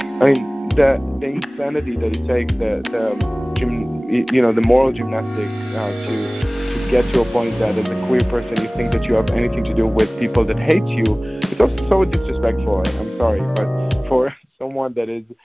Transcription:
Already playing: G#3 F#5 G#5
0.00 C4 C#4 F4 A#5, finger snap
0.35 closed hi-hat
0.70 C2 A#3 C4 D#4 F#4, kick, closed hi-hat
1.42 finger snap, closed hi-hat
1.78 D#2
1.96 D#2
2.14 closed hi-hat
2.49 C2, kick, closed hi-hat
2.84 A#3 C4 D#4 F#4, finger snap, closed hi-hat
3.20 D#2 A#3 C#4 F4 F#4, kick, closed hi-hat
3.56 kick, closed hi-hat
4.28 finger snap, closed hi-hat
4.64 A#1, kick
4.81 A#1
4.98 G#2 A#3 C4 D#4 F#4, reverse cymbal
5.89 A#4 D#5
6.06 C4 F#4 G#4 C5
6.25 D#4 G#4
6.42 F#1 C#4 A#4, kick, closed hi-hat, crash, downlifter
6.78 F3 G#3 A#3
7.14 F4 C#5, snare, closed hi-hat
7.50 A#1
7.68 F#2
7.85 F#4 D#5, closed hi-hat
8.20 kick, closed hi-hat
8.56 A#4 F5, snare, closed hi-hat
8.74 F#1
8.92 A#1 C#3 G#3 C4 G#4 D#5, kick, closed hi-hat
9.20 C5
9.28 F4 C#5, kick, closed hi-hat
9.99 C#4 A#4, snare, closed hi-hat
10.35 A#1, kick
10.53 A#2
10.70 C#4 G#4, closed hi-hat
11.06 kick, closed hi-hat
11.42 snare, closed hi-hat
11.60 A#1
11.78 A#1 C4 G#4, closed hi-hat
12.13 C2 D#4 A#4, kick, closed hi-hat
12.49 F#3 A#3 C4
12.84 D#4 C5, snare, closed hi-hat
13.21 D#2
13.39 C3
13.48 D5
13.56 F#4 D#5, closed hi-hat
13.91 kick, closed hi-hat

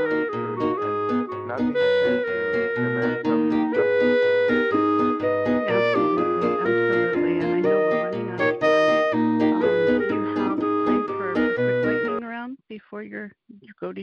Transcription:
Already playing: D#3
0.06 A#4
0.10 A#3 D#4 F#4
0.29 A#2 G#4
0.56 D#4 F#4
0.61 A#3 F#4
0.78 G#4
0.82 G#2
1.09 B3 D#4 G#4
1.28 G#2 F#4
1.57 B3 D#4 G#4
1.75 B4
1.80 F#2
2.05 B3 C#4 F#4
2.24 F#2 A#4
2.53 A#3 C#4 F#4
2.76 B2
3.02 B3 D#4 F#4
3.24 D#3 A#3 D#4
3.50 A#3 D#4 G4
3.73 G#2 G#4 B4
4.00 B3 D#4 G#4
4.22 G#2
4.48 B3 D#4 G#4 A#4
4.53 G4
4.71 G#2 D#4 G#4
4.99 B3 D#4 G#4
5.20 G#2 B4 D#5
5.45 B3 D#4 G#4
5.68 A#2 A#4 D5
5.94 A#3 D4 D#4 F4 G4
6.17 F2 F4 G#4
6.41 A#3 D4 F4
6.65 A#2 F4 A#4
6.92 A#3 D4 F4
7.13 F2 D4 F4
7.40 A#3 D4 F4
7.63 D#3 A#4 D#5
7.91 A#3 D#4 G4
8.13 A#2
8.38 A#3 D#4 G4 C#5
8.42 A#4
8.61 D#3 D#5
8.66 A#4
8.88 A#3 D#4 G4
9.12 A#2 A#3 D#4
9.40 A#3 D#4 G4
9.61 G#2 G#4 B4
9.87 B3 D#4 G#4
9.99 G4 A#4
10.09 G#2 D#4 G#4
10.36 B3 D#4 G#4
10.47 D#4 G4
10.58 G#2 D#4
10.62 G#4
10.86 B3 D#4 G#4
11.08 G#2 G4
11.35 B3 D#4 G#4 A#4
11.56 B2 B4
11.83 B3 D#4 F#4 A#4
12.05 F#2 G#4

